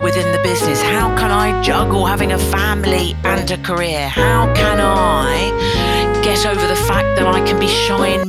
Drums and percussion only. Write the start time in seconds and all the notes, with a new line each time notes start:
0.20 hi-hat pedal, ride
0.47 ride
0.60 hi-hat pedal, ride
0.86 ride
1.00 ride
1.40 hi-hat pedal, ride
1.79 ride
2.19 ride
2.58 hi-hat pedal, ride
2.84 ride
2.98 hi-hat pedal, ride
3.24 ride
3.37 ride
3.77 hi-hat pedal, ride
4.03 ride
4.17 high tom
4.30 high tom
4.44 high tom
4.57 kick, crash
4.96 hi-hat pedal, ride
5.22 ride
5.35 hi-hat pedal, ride
5.61 ride
5.75 ride
6.14 hi-hat pedal, ride
6.40 ride
6.54 ride
6.93 ride
7.32 hi-hat pedal, ride
7.58 ride
7.72 hi-hat pedal, ride
7.98 snare, ride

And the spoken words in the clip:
within the business? How can I juggle having a family and a career? How can I get over the fact that I can be shy in